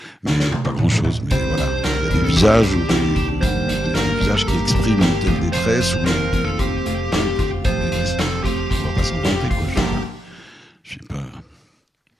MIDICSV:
0, 0, Header, 1, 6, 480
1, 0, Start_track
1, 0, Tempo, 527704
1, 1202, Time_signature, 4, 2, 24, 8
1, 9562, End_track
2, 0, Start_track
2, 0, Title_t, "Lead electric guitar"
2, 0, Program_c, 0, 29
2, 1201, Note_on_c, 0, 72, 87
2, 1678, Note_off_c, 0, 72, 0
2, 1682, Note_on_c, 0, 70, 76
2, 2042, Note_on_c, 0, 69, 84
2, 2052, Note_off_c, 0, 70, 0
2, 2158, Note_off_c, 0, 69, 0
2, 2162, Note_on_c, 0, 67, 85
2, 2619, Note_off_c, 0, 67, 0
2, 2630, Note_on_c, 0, 67, 85
2, 2969, Note_off_c, 0, 67, 0
2, 3104, Note_on_c, 0, 72, 99
2, 3590, Note_off_c, 0, 72, 0
2, 3594, Note_on_c, 0, 70, 83
2, 3951, Note_on_c, 0, 69, 77
2, 3966, Note_off_c, 0, 70, 0
2, 4071, Note_off_c, 0, 69, 0
2, 4071, Note_on_c, 0, 67, 91
2, 4534, Note_off_c, 0, 67, 0
2, 4545, Note_on_c, 0, 67, 75
2, 4885, Note_off_c, 0, 67, 0
2, 5024, Note_on_c, 0, 72, 93
2, 5505, Note_off_c, 0, 72, 0
2, 5508, Note_on_c, 0, 70, 74
2, 5863, Note_on_c, 0, 69, 76
2, 5883, Note_off_c, 0, 70, 0
2, 5998, Note_off_c, 0, 69, 0
2, 5998, Note_on_c, 0, 67, 81
2, 6475, Note_off_c, 0, 67, 0
2, 6485, Note_on_c, 0, 67, 82
2, 6816, Note_off_c, 0, 67, 0
2, 6957, Note_on_c, 0, 72, 85
2, 7446, Note_on_c, 0, 69, 68
2, 7452, Note_off_c, 0, 72, 0
2, 7670, Note_off_c, 0, 69, 0
2, 7673, Note_on_c, 0, 67, 63
2, 8603, Note_off_c, 0, 67, 0
2, 8876, Note_on_c, 0, 67, 75
2, 9103, Note_off_c, 0, 67, 0
2, 9562, End_track
3, 0, Start_track
3, 0, Title_t, "Clean electric guitar"
3, 0, Program_c, 1, 27
3, 1433, Note_on_c, 1, 62, 56
3, 1670, Note_on_c, 1, 60, 49
3, 1903, Note_off_c, 1, 62, 0
3, 2135, Note_off_c, 1, 60, 0
3, 2146, Note_on_c, 1, 60, 52
3, 2868, Note_on_c, 1, 62, 57
3, 3159, Note_off_c, 1, 60, 0
3, 3161, Note_off_c, 1, 62, 0
3, 3352, Note_on_c, 1, 62, 50
3, 3593, Note_on_c, 1, 58, 55
3, 3815, Note_off_c, 1, 62, 0
3, 4061, Note_off_c, 1, 58, 0
3, 4072, Note_on_c, 1, 58, 56
3, 4842, Note_off_c, 1, 58, 0
3, 5034, Note_on_c, 1, 53, 79
3, 5278, Note_on_c, 1, 65, 54
3, 5514, Note_on_c, 1, 60, 54
3, 5761, Note_off_c, 1, 65, 0
3, 5984, Note_off_c, 1, 60, 0
3, 5995, Note_on_c, 1, 60, 55
3, 6728, Note_on_c, 1, 65, 58
3, 6963, Note_off_c, 1, 53, 0
3, 7201, Note_off_c, 1, 65, 0
3, 7205, Note_on_c, 1, 65, 57
3, 7437, Note_off_c, 1, 60, 0
3, 7449, Note_on_c, 1, 60, 59
3, 7682, Note_off_c, 1, 65, 0
3, 7906, Note_off_c, 1, 60, 0
3, 7917, Note_on_c, 1, 60, 50
3, 8644, Note_on_c, 1, 65, 60
3, 8889, Note_off_c, 1, 60, 0
3, 8892, Note_off_c, 1, 65, 0
3, 9562, End_track
4, 0, Start_track
4, 0, Title_t, "Steel-string acoustic guitar"
4, 0, Program_c, 2, 25
4, 1194, Note_on_c, 2, 48, 68
4, 1196, Note_on_c, 2, 55, 64
4, 1203, Note_on_c, 2, 60, 67
4, 1208, Note_on_c, 2, 62, 75
4, 1215, Note_on_c, 2, 67, 83
4, 1534, Note_off_c, 2, 67, 0
4, 1545, Note_on_c, 2, 67, 44
4, 1554, Note_off_c, 2, 62, 0
4, 1558, Note_off_c, 2, 48, 0
4, 1558, Note_off_c, 2, 55, 0
4, 1562, Note_off_c, 2, 60, 0
4, 1565, Note_on_c, 2, 62, 50
4, 1581, Note_on_c, 2, 60, 40
4, 1908, Note_on_c, 2, 55, 54
4, 1910, Note_off_c, 2, 60, 0
4, 1913, Note_off_c, 2, 67, 0
4, 1919, Note_off_c, 2, 62, 0
4, 1921, Note_on_c, 2, 60, 57
4, 1930, Note_on_c, 2, 62, 60
4, 1938, Note_on_c, 2, 67, 58
4, 2377, Note_off_c, 2, 55, 0
4, 2379, Note_off_c, 2, 60, 0
4, 2380, Note_on_c, 2, 55, 53
4, 2390, Note_on_c, 2, 60, 52
4, 2400, Note_off_c, 2, 62, 0
4, 2404, Note_on_c, 2, 62, 58
4, 2408, Note_off_c, 2, 67, 0
4, 2412, Note_on_c, 2, 67, 50
4, 2622, Note_off_c, 2, 55, 0
4, 2633, Note_on_c, 2, 55, 52
4, 2634, Note_off_c, 2, 60, 0
4, 2641, Note_off_c, 2, 62, 0
4, 2645, Note_off_c, 2, 67, 0
4, 2645, Note_on_c, 2, 60, 56
4, 2653, Note_on_c, 2, 62, 54
4, 2661, Note_on_c, 2, 67, 58
4, 2969, Note_off_c, 2, 67, 0
4, 2980, Note_on_c, 2, 67, 50
4, 2989, Note_off_c, 2, 62, 0
4, 2995, Note_off_c, 2, 55, 0
4, 3000, Note_on_c, 2, 62, 49
4, 3002, Note_off_c, 2, 60, 0
4, 3014, Note_on_c, 2, 60, 44
4, 3103, Note_on_c, 2, 43, 63
4, 3109, Note_off_c, 2, 67, 0
4, 3110, Note_off_c, 2, 62, 0
4, 3110, Note_on_c, 2, 50, 60
4, 3114, Note_off_c, 2, 60, 0
4, 3116, Note_on_c, 2, 53, 75
4, 3118, Note_on_c, 2, 58, 69
4, 3121, Note_on_c, 2, 62, 74
4, 3125, Note_on_c, 2, 67, 75
4, 3453, Note_off_c, 2, 67, 0
4, 3461, Note_off_c, 2, 62, 0
4, 3464, Note_on_c, 2, 67, 47
4, 3470, Note_off_c, 2, 43, 0
4, 3470, Note_off_c, 2, 58, 0
4, 3472, Note_on_c, 2, 62, 49
4, 3474, Note_off_c, 2, 50, 0
4, 3477, Note_off_c, 2, 53, 0
4, 3481, Note_on_c, 2, 58, 42
4, 3492, Note_on_c, 2, 53, 45
4, 3807, Note_off_c, 2, 53, 0
4, 3818, Note_off_c, 2, 58, 0
4, 3818, Note_on_c, 2, 53, 55
4, 3827, Note_off_c, 2, 62, 0
4, 3829, Note_on_c, 2, 58, 60
4, 3830, Note_off_c, 2, 67, 0
4, 3838, Note_on_c, 2, 62, 51
4, 3848, Note_on_c, 2, 67, 59
4, 4306, Note_off_c, 2, 53, 0
4, 4309, Note_on_c, 2, 53, 53
4, 4312, Note_off_c, 2, 58, 0
4, 4317, Note_off_c, 2, 62, 0
4, 4322, Note_on_c, 2, 58, 49
4, 4328, Note_on_c, 2, 62, 63
4, 4334, Note_off_c, 2, 67, 0
4, 4338, Note_on_c, 2, 67, 60
4, 4535, Note_off_c, 2, 53, 0
4, 4546, Note_on_c, 2, 53, 57
4, 4547, Note_off_c, 2, 58, 0
4, 4556, Note_off_c, 2, 62, 0
4, 4558, Note_on_c, 2, 58, 61
4, 4567, Note_off_c, 2, 67, 0
4, 4567, Note_on_c, 2, 62, 59
4, 4576, Note_on_c, 2, 67, 69
4, 4776, Note_off_c, 2, 53, 0
4, 4787, Note_on_c, 2, 53, 66
4, 4793, Note_on_c, 2, 57, 70
4, 4795, Note_off_c, 2, 58, 0
4, 4798, Note_on_c, 2, 60, 72
4, 4799, Note_off_c, 2, 62, 0
4, 4799, Note_off_c, 2, 67, 0
4, 4803, Note_on_c, 2, 65, 77
4, 4810, Note_on_c, 2, 67, 71
4, 5380, Note_off_c, 2, 67, 0
4, 5383, Note_on_c, 2, 67, 51
4, 5394, Note_off_c, 2, 57, 0
4, 5397, Note_off_c, 2, 60, 0
4, 5397, Note_off_c, 2, 65, 0
4, 5400, Note_on_c, 2, 65, 45
4, 5411, Note_off_c, 2, 53, 0
4, 5414, Note_on_c, 2, 60, 39
4, 5737, Note_off_c, 2, 60, 0
4, 5737, Note_on_c, 2, 57, 57
4, 5748, Note_off_c, 2, 65, 0
4, 5748, Note_on_c, 2, 60, 61
4, 5749, Note_off_c, 2, 67, 0
4, 5759, Note_on_c, 2, 65, 62
4, 5768, Note_on_c, 2, 67, 62
4, 6210, Note_off_c, 2, 57, 0
4, 6221, Note_on_c, 2, 57, 57
4, 6224, Note_off_c, 2, 60, 0
4, 6235, Note_on_c, 2, 60, 52
4, 6239, Note_off_c, 2, 65, 0
4, 6242, Note_on_c, 2, 65, 59
4, 6248, Note_off_c, 2, 67, 0
4, 6252, Note_on_c, 2, 67, 56
4, 6458, Note_off_c, 2, 57, 0
4, 6469, Note_on_c, 2, 57, 53
4, 6472, Note_off_c, 2, 60, 0
4, 6479, Note_off_c, 2, 65, 0
4, 6483, Note_on_c, 2, 60, 61
4, 6484, Note_off_c, 2, 67, 0
4, 6489, Note_on_c, 2, 65, 62
4, 6497, Note_on_c, 2, 67, 63
4, 6823, Note_off_c, 2, 67, 0
4, 6833, Note_off_c, 2, 57, 0
4, 6834, Note_on_c, 2, 67, 56
4, 6840, Note_off_c, 2, 60, 0
4, 6843, Note_off_c, 2, 65, 0
4, 6855, Note_on_c, 2, 65, 48
4, 6865, Note_on_c, 2, 60, 43
4, 6955, Note_off_c, 2, 67, 0
4, 6961, Note_off_c, 2, 60, 0
4, 6961, Note_on_c, 2, 53, 68
4, 6966, Note_off_c, 2, 65, 0
4, 6968, Note_on_c, 2, 57, 66
4, 6972, Note_on_c, 2, 60, 68
4, 6977, Note_on_c, 2, 65, 62
4, 6983, Note_on_c, 2, 67, 71
4, 7305, Note_off_c, 2, 67, 0
4, 7316, Note_on_c, 2, 67, 49
4, 7320, Note_off_c, 2, 53, 0
4, 7323, Note_off_c, 2, 57, 0
4, 7324, Note_off_c, 2, 65, 0
4, 7325, Note_off_c, 2, 60, 0
4, 7335, Note_on_c, 2, 65, 52
4, 7348, Note_on_c, 2, 60, 42
4, 7678, Note_off_c, 2, 67, 0
4, 7679, Note_on_c, 2, 57, 60
4, 7682, Note_off_c, 2, 60, 0
4, 7687, Note_off_c, 2, 65, 0
4, 7692, Note_on_c, 2, 60, 55
4, 7702, Note_on_c, 2, 65, 56
4, 7711, Note_on_c, 2, 67, 60
4, 8142, Note_off_c, 2, 57, 0
4, 8153, Note_on_c, 2, 57, 53
4, 8155, Note_off_c, 2, 60, 0
4, 8166, Note_on_c, 2, 60, 48
4, 8175, Note_off_c, 2, 65, 0
4, 8179, Note_on_c, 2, 65, 61
4, 8180, Note_off_c, 2, 67, 0
4, 8189, Note_on_c, 2, 67, 60
4, 8386, Note_off_c, 2, 57, 0
4, 8397, Note_on_c, 2, 57, 68
4, 8399, Note_off_c, 2, 60, 0
4, 8408, Note_off_c, 2, 65, 0
4, 8409, Note_on_c, 2, 60, 69
4, 8415, Note_off_c, 2, 67, 0
4, 8419, Note_on_c, 2, 65, 68
4, 8428, Note_on_c, 2, 67, 66
4, 8751, Note_off_c, 2, 67, 0
4, 8760, Note_off_c, 2, 57, 0
4, 8762, Note_on_c, 2, 67, 63
4, 8765, Note_off_c, 2, 65, 0
4, 8767, Note_off_c, 2, 60, 0
4, 8776, Note_on_c, 2, 65, 57
4, 8793, Note_on_c, 2, 60, 52
4, 8879, Note_on_c, 2, 43, 69
4, 8883, Note_off_c, 2, 67, 0
4, 8888, Note_on_c, 2, 50, 63
4, 8889, Note_off_c, 2, 65, 0
4, 8892, Note_off_c, 2, 60, 0
4, 8892, Note_on_c, 2, 53, 79
4, 8896, Note_on_c, 2, 58, 74
4, 8902, Note_on_c, 2, 62, 77
4, 8903, Note_on_c, 2, 67, 84
4, 9074, Note_off_c, 2, 43, 0
4, 9078, Note_off_c, 2, 50, 0
4, 9080, Note_off_c, 2, 53, 0
4, 9082, Note_off_c, 2, 58, 0
4, 9085, Note_off_c, 2, 62, 0
4, 9086, Note_off_c, 2, 67, 0
4, 9562, End_track
5, 0, Start_track
5, 0, Title_t, "Fingered electric bass"
5, 0, Program_c, 3, 33
5, 1194, Note_on_c, 3, 36, 94
5, 1394, Note_off_c, 3, 36, 0
5, 1436, Note_on_c, 3, 36, 85
5, 1635, Note_off_c, 3, 36, 0
5, 1678, Note_on_c, 3, 36, 91
5, 1876, Note_off_c, 3, 36, 0
5, 1912, Note_on_c, 3, 36, 91
5, 2112, Note_off_c, 3, 36, 0
5, 2153, Note_on_c, 3, 36, 85
5, 2352, Note_off_c, 3, 36, 0
5, 2389, Note_on_c, 3, 36, 80
5, 2590, Note_off_c, 3, 36, 0
5, 2630, Note_on_c, 3, 36, 97
5, 2830, Note_off_c, 3, 36, 0
5, 2879, Note_on_c, 3, 36, 95
5, 3075, Note_off_c, 3, 36, 0
5, 3116, Note_on_c, 3, 31, 89
5, 3313, Note_off_c, 3, 31, 0
5, 3348, Note_on_c, 3, 31, 94
5, 3549, Note_off_c, 3, 31, 0
5, 3587, Note_on_c, 3, 31, 89
5, 3788, Note_off_c, 3, 31, 0
5, 3834, Note_on_c, 3, 31, 92
5, 4032, Note_off_c, 3, 31, 0
5, 4075, Note_on_c, 3, 31, 83
5, 4272, Note_off_c, 3, 31, 0
5, 4321, Note_on_c, 3, 31, 95
5, 4516, Note_off_c, 3, 31, 0
5, 4552, Note_on_c, 3, 31, 96
5, 4750, Note_off_c, 3, 31, 0
5, 4792, Note_on_c, 3, 29, 85
5, 5187, Note_off_c, 3, 29, 0
5, 5274, Note_on_c, 3, 29, 78
5, 5471, Note_off_c, 3, 29, 0
5, 5515, Note_on_c, 3, 29, 86
5, 5712, Note_off_c, 3, 29, 0
5, 5756, Note_on_c, 3, 29, 88
5, 5952, Note_off_c, 3, 29, 0
5, 5994, Note_on_c, 3, 29, 88
5, 6191, Note_off_c, 3, 29, 0
5, 6237, Note_on_c, 3, 29, 98
5, 6434, Note_off_c, 3, 29, 0
5, 6477, Note_on_c, 3, 29, 98
5, 6674, Note_off_c, 3, 29, 0
5, 6720, Note_on_c, 3, 29, 90
5, 6916, Note_off_c, 3, 29, 0
5, 6956, Note_on_c, 3, 29, 95
5, 7153, Note_off_c, 3, 29, 0
5, 7199, Note_on_c, 3, 29, 87
5, 7396, Note_off_c, 3, 29, 0
5, 7437, Note_on_c, 3, 29, 81
5, 7635, Note_off_c, 3, 29, 0
5, 7678, Note_on_c, 3, 29, 88
5, 7876, Note_off_c, 3, 29, 0
5, 7922, Note_on_c, 3, 29, 84
5, 8118, Note_off_c, 3, 29, 0
5, 8165, Note_on_c, 3, 29, 87
5, 8361, Note_off_c, 3, 29, 0
5, 8402, Note_on_c, 3, 29, 86
5, 8599, Note_off_c, 3, 29, 0
5, 8644, Note_on_c, 3, 29, 84
5, 8841, Note_off_c, 3, 29, 0
5, 8882, Note_on_c, 3, 31, 82
5, 9106, Note_off_c, 3, 31, 0
5, 9562, End_track
6, 0, Start_track
6, 0, Title_t, "Drums"
6, 239, Note_on_c, 9, 38, 61
6, 330, Note_off_c, 9, 38, 0
6, 364, Note_on_c, 9, 38, 67
6, 455, Note_off_c, 9, 38, 0
6, 475, Note_on_c, 9, 48, 69
6, 566, Note_off_c, 9, 48, 0
6, 592, Note_on_c, 9, 48, 77
6, 683, Note_off_c, 9, 48, 0
6, 716, Note_on_c, 9, 47, 78
6, 807, Note_off_c, 9, 47, 0
6, 830, Note_on_c, 9, 47, 76
6, 921, Note_off_c, 9, 47, 0
6, 950, Note_on_c, 9, 43, 83
6, 1041, Note_off_c, 9, 43, 0
6, 1188, Note_on_c, 9, 42, 102
6, 1195, Note_on_c, 9, 36, 114
6, 1279, Note_off_c, 9, 42, 0
6, 1286, Note_off_c, 9, 36, 0
6, 1432, Note_on_c, 9, 42, 79
6, 1523, Note_off_c, 9, 42, 0
6, 1671, Note_on_c, 9, 42, 71
6, 1678, Note_on_c, 9, 38, 78
6, 1762, Note_off_c, 9, 42, 0
6, 1769, Note_off_c, 9, 38, 0
6, 1915, Note_on_c, 9, 36, 66
6, 1917, Note_on_c, 9, 42, 63
6, 2005, Note_off_c, 9, 36, 0
6, 2008, Note_off_c, 9, 42, 0
6, 2151, Note_on_c, 9, 42, 91
6, 2154, Note_on_c, 9, 36, 71
6, 2242, Note_off_c, 9, 42, 0
6, 2245, Note_off_c, 9, 36, 0
6, 2393, Note_on_c, 9, 42, 60
6, 2484, Note_off_c, 9, 42, 0
6, 2630, Note_on_c, 9, 42, 69
6, 2634, Note_on_c, 9, 38, 101
6, 2721, Note_off_c, 9, 42, 0
6, 2725, Note_off_c, 9, 38, 0
6, 2874, Note_on_c, 9, 42, 72
6, 2877, Note_on_c, 9, 36, 78
6, 2965, Note_off_c, 9, 42, 0
6, 2968, Note_off_c, 9, 36, 0
6, 3117, Note_on_c, 9, 36, 110
6, 3118, Note_on_c, 9, 42, 109
6, 3208, Note_off_c, 9, 36, 0
6, 3209, Note_off_c, 9, 42, 0
6, 3358, Note_on_c, 9, 42, 82
6, 3449, Note_off_c, 9, 42, 0
6, 3591, Note_on_c, 9, 42, 78
6, 3598, Note_on_c, 9, 38, 84
6, 3682, Note_off_c, 9, 42, 0
6, 3689, Note_off_c, 9, 38, 0
6, 3835, Note_on_c, 9, 36, 74
6, 3840, Note_on_c, 9, 42, 72
6, 3926, Note_off_c, 9, 36, 0
6, 3931, Note_off_c, 9, 42, 0
6, 4076, Note_on_c, 9, 42, 82
6, 4077, Note_on_c, 9, 36, 74
6, 4167, Note_off_c, 9, 42, 0
6, 4168, Note_off_c, 9, 36, 0
6, 4320, Note_on_c, 9, 36, 84
6, 4326, Note_on_c, 9, 42, 58
6, 4411, Note_off_c, 9, 36, 0
6, 4417, Note_off_c, 9, 42, 0
6, 4557, Note_on_c, 9, 42, 72
6, 4561, Note_on_c, 9, 38, 96
6, 4648, Note_off_c, 9, 42, 0
6, 4652, Note_off_c, 9, 38, 0
6, 4790, Note_on_c, 9, 42, 71
6, 4795, Note_on_c, 9, 36, 98
6, 4881, Note_off_c, 9, 42, 0
6, 4886, Note_off_c, 9, 36, 0
6, 5030, Note_on_c, 9, 42, 102
6, 5121, Note_off_c, 9, 42, 0
6, 5283, Note_on_c, 9, 42, 80
6, 5373, Note_off_c, 9, 42, 0
6, 5512, Note_on_c, 9, 42, 76
6, 5519, Note_on_c, 9, 38, 89
6, 5603, Note_off_c, 9, 42, 0
6, 5610, Note_off_c, 9, 38, 0
6, 5756, Note_on_c, 9, 36, 69
6, 5760, Note_on_c, 9, 42, 67
6, 5847, Note_off_c, 9, 36, 0
6, 5851, Note_off_c, 9, 42, 0
6, 5996, Note_on_c, 9, 36, 77
6, 5996, Note_on_c, 9, 42, 88
6, 6087, Note_off_c, 9, 36, 0
6, 6087, Note_off_c, 9, 42, 0
6, 6239, Note_on_c, 9, 42, 55
6, 6330, Note_off_c, 9, 42, 0
6, 6478, Note_on_c, 9, 42, 73
6, 6482, Note_on_c, 9, 38, 100
6, 6569, Note_off_c, 9, 42, 0
6, 6573, Note_off_c, 9, 38, 0
6, 6721, Note_on_c, 9, 36, 74
6, 6721, Note_on_c, 9, 42, 80
6, 6812, Note_off_c, 9, 36, 0
6, 6812, Note_off_c, 9, 42, 0
6, 6954, Note_on_c, 9, 42, 104
6, 6959, Note_on_c, 9, 36, 111
6, 7045, Note_off_c, 9, 42, 0
6, 7049, Note_off_c, 9, 36, 0
6, 7204, Note_on_c, 9, 42, 84
6, 7295, Note_off_c, 9, 42, 0
6, 7446, Note_on_c, 9, 42, 78
6, 7453, Note_on_c, 9, 38, 88
6, 7537, Note_off_c, 9, 42, 0
6, 7544, Note_off_c, 9, 38, 0
6, 7680, Note_on_c, 9, 36, 67
6, 7690, Note_on_c, 9, 42, 71
6, 7771, Note_off_c, 9, 36, 0
6, 7781, Note_off_c, 9, 42, 0
6, 7922, Note_on_c, 9, 36, 75
6, 7929, Note_on_c, 9, 42, 83
6, 8013, Note_off_c, 9, 36, 0
6, 8019, Note_off_c, 9, 42, 0
6, 8166, Note_on_c, 9, 36, 75
6, 8170, Note_on_c, 9, 42, 55
6, 8257, Note_off_c, 9, 36, 0
6, 8261, Note_off_c, 9, 42, 0
6, 8408, Note_on_c, 9, 42, 69
6, 8412, Note_on_c, 9, 38, 107
6, 8499, Note_off_c, 9, 42, 0
6, 8503, Note_off_c, 9, 38, 0
6, 8648, Note_on_c, 9, 36, 87
6, 8649, Note_on_c, 9, 46, 70
6, 8739, Note_off_c, 9, 36, 0
6, 8740, Note_off_c, 9, 46, 0
6, 8887, Note_on_c, 9, 36, 96
6, 8888, Note_on_c, 9, 53, 90
6, 8889, Note_on_c, 9, 38, 104
6, 8977, Note_off_c, 9, 36, 0
6, 8979, Note_off_c, 9, 53, 0
6, 8980, Note_off_c, 9, 38, 0
6, 9562, End_track
0, 0, End_of_file